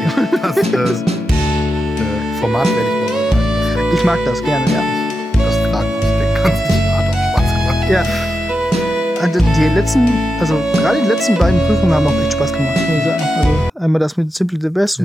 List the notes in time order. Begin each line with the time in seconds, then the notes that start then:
Already playing: E3 A3 C#4 E4 A4
0.62 E3 A3 C#4 E4, snare
0.85 snare
1.07 snare
1.29 D2 D3 A3 D4 F#4 A4, kick, crash
1.73 A4
1.97 D3 A3 D4 F#4, ride
2.40 A3 D4 F#4 B4
2.65 D3 A3 D4 F#4, snare, ride
3.08 C#5, ride
3.27 C#5
3.31 A1 D3 A3 D4 F#4 D5, kick, ride
3.76 B4
3.98 D3 A3 D4 F#4, ride
4.42 A3 D4 F#4 A4
4.67 D3 A3 D4 F#4 A4, snare, ride
5.10 A3 D4 F#4, ride
5.34 A1 A2 E3 A3 C#4 E4 C#5, kick, ride
5.79 C#5
6.02 G#1 E3 A3 C#4 E4, ride
6.47 A3 C#4 E4 E5
6.69 F#1 E3 A3 C#4 E4, snare, ride
7.12 F#5, ride
7.37 E1 E2 B2 E3 G#3 B3 E4 G#5, kick, ride
7.83 E5
8.05 E3 G#3 B3 E4, ride
8.49 E3 G#3 B3 E4 B4
8.72 E3 G#3 B3 E4 B4, snare, ride
9.16 ride
9.40 A1 A2 E3 A3 C#4 E4 A4, kick, ride
9.85 A4
10.07 E3 A3 C#4 E4, ride
10.51 C#5
10.74 E3 A3 C#4 E4, snare, ride
11.18 A3 C#4 E4 E5, ride
11.36 B4
11.40 E1 A2 E3 A3 C#4 E4 C#5, kick, ride
11.88 C#5
12.08 E3 A3 C#4 E4, ride
12.44 C#5
12.55 E5
12.76 E3 A3 C#4 E4, snare, ride
13.19 F#5, ride
13.42 E1 E2 B2 E3 G#3 B3 E4 B4, kick, ride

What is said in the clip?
Ja, das äh, äh, Format werde ich aber beibehalten. Das hat, ich mag das gerne, ja. Ich, das Fragen ausdenken kann sich hat auch Spaß gemacht. Ja. Also die letzten, also gerade die letzten beiden Prüfungen haben auch echt Spaß gemacht, muss ich sagen. Also einmal das mit Simply the Best ja.